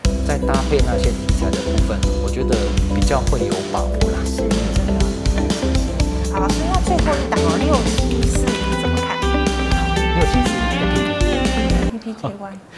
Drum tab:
HH |x-x-x-x-x-x-x-x-|x-x-x-x-x-x-x-x-|x-x-x-x-x-x-x-x-|x-x-x-x---------|
SD |----o-------o---|----o-------o---|----o-------o---|----o---oo-oo-oo|
BD |o-----o-o-o---o-|o-----o-o-o-----|o-----o-o-o---o-|o-----o-o-------|

HH |x-x-x-x-x-x-x-x-|x-x-x-x-x-x-x-x-|
SD |----o-------o---|----o-------o---|
BD |o-oo----------o-|--oo------o---o-|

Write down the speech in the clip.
再搭配那些题材的部分，我觉得比较会有把握啦。是，真的，老师很细心。好，老师，那最后一档哦，六七四一怎么看？好，六七四一 A P P。A P P 接关，